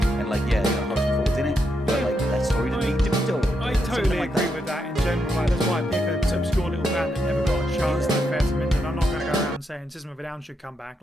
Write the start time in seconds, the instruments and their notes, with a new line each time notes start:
Already playing: fingered electric bass C#2, synth keys G#3 C#4 F4 A#4 F5
0.01 clean electric guitar C#3 G#3 A#3 F4, kick, closed hi-hat, tambourine
0.32 fingered electric bass C#2, clean electric guitar G#3 A#3 F4, closed hi-hat, tambourine
0.51 kick
0.63 clean electric guitar C#3 G#3 A#3 F4, electric slide guitar A#4, snare, closed hi-hat, tambourine
0.94 fingered electric bass C#2, clean electric guitar G#3 A#3 F4, electric slide guitar D#5, closed hi-hat
1.25 fingered electric bass F1, clean electric guitar C#3 G#3 A#3 F4, kick, closed hi-hat
1.56 fingered electric bass C#2, clean electric guitar G#3 A#3 F4, kick, closed hi-hat, tambourine
1.87 clean electric guitar C#3 G#3 A#3 F4, electric slide guitar C5, snare, closed hi-hat, tambourine
2.17 fingered electric bass C2, synth keys G3 C4 D#4, clean electric guitar G3 A#3 D#4, open hi-hat, tambourine
2.22 synth keys A4
2.28 synth keys A#4
2.49 fingered electric bass C2, clean electric guitar C3 G3 A#3 D#4, electric slide guitar A#4, kick, closed hi-hat, tambourine
2.81 fingered electric bass C2, clean electric guitar G3 A#3 D#4, closed hi-hat, tambourine
2.99 kick, snare
3.11 clean electric guitar C3 G3 A#3 D#4, fingered electric bass C3, snare, closed hi-hat, tambourine
3.43 fingered electric bass C2, clean electric guitar G3 A#3 D#4, kick, closed hi-hat
3.74 clean electric guitar C3 G3 A#3 D#4, kick, closed hi-hat
4.04 clean electric guitar G3 A#3 D#4, kick, closed hi-hat, tambourine
4.35 clean electric guitar C3 G3 A#3 D#4, snare, closed hi-hat, tambourine
4.67 clean electric guitar G3 A#3 D#4, closed hi-hat, tambourine
4.95 fingered electric bass A#1, clean electric guitar A#2 G#3 C#4 F4, synth keys C#4 F4 G#4, kick, closed hi-hat, tambourine
5.00 synth keys A#4
5.29 fingered electric bass A#1, clean electric guitar G#3 C#4 F4, closed hi-hat, tambourine
5.48 kick, snare
5.60 clean electric guitar A#2 G#3 C#4 F4, fingered electric bass A#2, electric slide guitar A#4, snare, closed hi-hat, tambourine
5.91 fingered electric bass G2, clean electric guitar C#4 F4, electric slide guitar D#5, closed hi-hat, tambourine
6.22 fingered electric bass F2, clean electric guitar A#2 G#3 C#4 F4, kick, closed hi-hat, tambourine
6.52 fingered electric bass D#2, clean electric guitar G#3 C#4 F4, kick, closed hi-hat, tambourine
6.84 clean electric guitar A#2 G#3 C#4 F4, electric slide guitar C#5, snare, closed hi-hat, tambourine
7.15 fingered electric bass C2, clean electric guitar G#3 C#4 F4, open hi-hat, tambourine
7.44 fingered electric bass C#2, clean electric guitar C#3 G#3 C4 F4, synth keys G#3 C#4 F4, electric slide guitar C5, kick, closed hi-hat, tambourine
7.49 synth keys C5
7.78 fingered electric bass C#2, clean electric guitar G#3 C4 F4, closed hi-hat, tambourine
8.09 clean electric guitar C#3 G#3 C4 F4, fingered electric bass C#3, snare, closed hi-hat, tambourine
8.40 fingered electric bass C#2, clean electric guitar G#3 C4 F4, kick, closed hi-hat
8.71 clean electric guitar C#3 G#3 C4 F4, kick, closed hi-hat, tambourine
9.01 clean electric guitar G#3 C4 F4, synth keys D#5 G5, kick, closed hi-hat, tambourine
9.20 synth keys C#5 F5
9.33 clean electric guitar C#3 G#3 C4 F4, snare, closed hi-hat, tambourine
9.52 synth keys A#4 C#5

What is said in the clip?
And like, yeah, you know, Harrison Ford's in it, but Yeah. like that story didn't I- need to be told. I It's totally like agree that. with that in general. Like that's why I pick a obscure little band that never got a chance, Yeah. like Fair to Midland. I'm not going to go around saying System of a Down should come back.